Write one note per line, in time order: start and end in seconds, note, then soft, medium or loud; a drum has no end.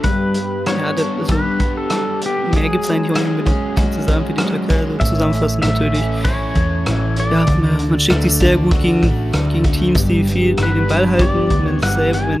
0.03 0.36 G2 medium
0.03 0.36 D3 medium
0.03 0.36 G3 medium
0.03 0.36 B3 medium
0.03 0.35 D4 medium
0.03 0.34 G4 medium
0.03 0.67 B4 medium
0.03 kick medium
0.03 closed hi-hat medium
0.34 0.66 B3 soft
0.34 0.67 D4 soft
0.34 0.66 G4 medium
0.34 closed hi-hat medium
0.39 0.65 G3 soft
0.66 0.98 G3 soft
0.66 0.98 B3 medium
0.66 0.97 D4 medium
0.66 0.96 G4 medium
0.66 1.25 C#5 medium
0.66 cross-stick medium
0.66 closed hi-hat medium
0.97 1.28 G3 soft
0.97 1.27 B3 soft
0.97 1.29 D4 soft
0.97 1.29 G4 soft
0.97 closed hi-hat soft
1.28 1.60 G2 medium
1.28 1.60 D3 medium
1.28 1.60 G3 medium
1.28 1.59 B3 medium
1.28 1.59 D4 medium
1.28 1.57 G4 medium
1.28 1.78 B4 medium
1.28 kick medium
1.28 closed hi-hat medium
1.58 1.88 G3 soft
1.58 1.89 B3 soft
1.58 1.90 D4 soft
1.58 1.90 G4 soft
1.58 kick medium
1.58 closed hi-hat soft
1.77 2.20 A4 medium
1.89 2.21 G3 soft
1.89 2.22 B3 medium
1.89 2.22 D4 medium
1.89 2.22 G4 medium
1.89 cross-stick medium
1.89 closed hi-hat medium
2.21 2.54 B3 soft
2.21 2.54 D4 soft
2.21 2.54 G4 soft
2.21 closed hi-hat medium
2.26 2.52 G3 soft
2.26 2.56 G4 medium
2.52 2.84 F#3 medium
2.52 2.85 G#3 medium
2.52 2.85 C#4 medium
2.52 2.83 F#4 medium
2.52 3.75 G#4 medium
2.52 kick medium
2.52 closed hi-hat medium
2.83 3.17 C#4 soft
2.83 3.15 F#4 medium
2.83 closed hi-hat soft
2.88 3.15 G#3 soft
3.15 3.46 F#3 medium
3.15 3.47 G#3 medium
3.15 3.45 C#4 soft
3.15 3.44 F#4 medium
3.15 cross-stick medium
3.15 closed hi-hat medium
3.45 3.76 G#3 soft
3.45 3.77 C#4 soft
3.45 3.77 F#4 medium
3.45 kick medium
3.45 closed hi-hat soft
3.76 4.08 F#3 medium
3.76 4.08 G#3 medium
3.76 4.07 C#4 medium
3.76 4.05 F#4 medium
3.76 kick medium
3.76 closed hi-hat medium
4.06 4.38 G#3 soft
4.06 4.39 C#4 soft
4.06 4.38 F#4 soft
4.06 kick medium
4.06 closed hi-hat soft
4.38 4.70 F#3 medium
4.38 4.70 G#3 medium
4.38 4.70 C#4 medium
4.38 4.68 F#4 medium
4.38 cross-stick loud
4.38 closed hi-hat medium
4.69 5.00 G#3 soft
4.69 5.00 C#4 soft
4.69 5.01 F#4 medium
4.69 kick medium
4.69 closed hi-hat soft
4.99 5.59 A1 medium
4.99 5.31 A2 medium
4.99 5.32 E3 medium
4.99 5.32 A3 medium
4.99 5.31 C#4 medium
4.99 5.29 E4 medium
4.99 5.61 E5 medium
4.99 kick medium
4.99 closed hi-hat medium
5.30 5.62 A3 soft
5.30 5.63 C#4 soft
5.30 5.62 E4 soft
5.30 closed hi-hat soft
5.62 6.52 A1 medium
5.62 5.94 E3 soft
5.62 5.94 A3 medium
5.62 5.95 C#4 medium
5.62 6.20 E5 medium
5.62 cross-stick medium
5.62 closed hi-hat medium
5.66 5.94 E4 medium
5.94 6.26 C#4 soft
5.94 6.26 E4 soft
5.94 closed hi-hat soft
5.99 6.26 A3 soft
6.24 6.56 A2 medium
6.24 6.57 E3 medium
6.24 6.57 A3 medium
6.24 6.57 C#4 medium
6.24 6.56 E4 medium
6.24 7.19 C#5 medium
6.24 kick medium
6.24 closed hi-hat medium
6.55 6.84 E2 medium
6.55 7.16 A3 soft
6.55 6.88 C#4 soft
6.55 6.88 E4 soft
6.55 kick medium
6.55 closed hi-hat medium
6.61 6.87 A3 soft
6.86 7.45 A1 medium
6.86 7.18 E3 soft
6.86 7.18 A3 soft
6.86 7.19 C#4 medium
6.86 7.15 E4 medium
6.86 cross-stick medium
6.86 closed hi-hat medium
7.16 7.46 A3 soft
7.16 7.48 E4 soft
7.16 9.00 D5 medium
7.16 closed hi-hat soft
7.47 8.06 D2 loud
7.47 7.79 D3 medium
7.47 7.79 A3 medium
7.47 7.79 D4 medium
7.47 7.78 F#4 medium
7.47 kick medium
7.47 closed hi-hat medium
7.79 8.10 A3 soft
7.79 8.10 D4 soft
7.79 8.11 F#4 soft
7.79 closed hi-hat soft
8.09 8.99 D2 medium
8.09 8.41 D3 medium
8.09 8.42 A3 medium
8.09 8.41 D4 medium
8.09 8.39 F#4 medium
8.09 cross-stick medium
8.09 closed hi-hat medium
8.40 8.71 A3 soft
8.40 8.71 D4 soft
8.40 8.72 F#4 medium
8.40 kick medium
8.40 closed hi-hat medium
8.71 9.03 D3 medium
8.71 9.03 A3 medium
8.71 9.03 D4 medium
8.71 9.01 F#4 medium
8.71 kick loud
8.71 closed hi-hat medium
9.02 9.31 A1 medium
9.02 9.33 A3 soft
9.02 9.34 D4 soft
9.02 9.34 F#4 soft
9.02 kick medium
9.02 closed hi-hat soft
9.33 9.92 D2 medium
9.33 9.65 D3 medium
9.33 9.65 A3 medium
9.33 9.65 D4 medium
9.33 9.63 F#4 medium
9.33 cross-stick medium
9.33 closed hi-hat medium
9.64 9.95 A3 soft
9.64 9.95 D4 soft
9.64 9.96 F#4 medium
9.64 kick medium
9.64 closed hi-hat medium
9.95 10.54 G1 loud
9.95 10.26 G2 medium
9.95 10.27 D3 medium
9.95 10.27 G3 medium
9.95 10.27 B3 medium
9.95 10.26 D4 medium
9.95 10.25 G4 medium
9.95 kick medium
9.95 closed hi-hat medium
10.26 10.57 G3 soft
10.26 10.59 B3 soft
10.26 10.58 D4 medium
10.26 10.57 G4 medium
10.26 closed hi-hat soft
10.57 11.47 G1 medium
10.57 10.89 G3 medium
10.57 10.90 B3 soft
10.57 10.90 D4 medium
10.57 10.88 G4 medium
10.57 cross-stick medium
10.57 closed hi-hat medium
10.63 11.24 B4 medium
10.89 11.20 G3 soft
10.89 11.21 B3 soft
10.89 11.21 D4 soft
10.89 11.20 G4 soft
10.89 closed hi-hat soft
11.18 11.51 G2 medium
11.18 11.51 D3 medium
11.18 11.52 G3 medium
11.18 12.38 G4 medium
11.18 11.67 D5 medium
11.18 kick medium
11.18 closed hi-hat medium
11.22 11.52 B3 medium
11.22 11.52 D4 medium
11.22 11.51 G4 medium
11.49 11.79 D2 medium
11.49 12.09 B3 medium
11.49 11.82 G4 soft
11.49 kick medium
11.49 closed hi-hat soft
11.53 11.81 G3 soft
11.53 11.83 B3 soft
11.53 11.83 D4 soft
11.67 11.83 C#5 medium
11.82 12.38 G1 medium
11.82 12.13 G3 soft
11.82 12.14 B3 soft
11.82 12.13 D4 medium
11.82 12.14 G4 medium
11.82 12.14 F#5 medium
11.82 cross-stick medium
11.82 closed hi-hat medium
12.10 12.38 B3 medium
12.10 12.38 D4 soft
12.10 12.38 G#5 medium
12.10 closed hi-hat soft
12.15 12.38 G3 soft
12.15 12.38 B3 soft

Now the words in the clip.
ja, der also, mehr gibt's eigentlich auch nicht unbedingt viel zu sagen für die Türkei. Also, zusammenfassend natürlich, ja, äh, man schlägt sich sehr gut gegen gegen Teams, die viel die den Ball halten. Wenn selber wenn